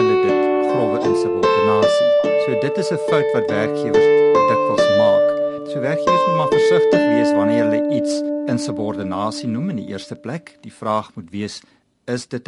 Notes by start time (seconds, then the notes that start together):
Already playing: D4 F#4
0.29 D4
0.69 C5
1.04 D3 F4 A4
1.43 A4 C5
1.82 D5
2.24 D4 A4
3.08 A4
3.48 D3
3.94 A4
4.35 C5
4.78 D5
6.07 C5
6.52 A4
6.93 D4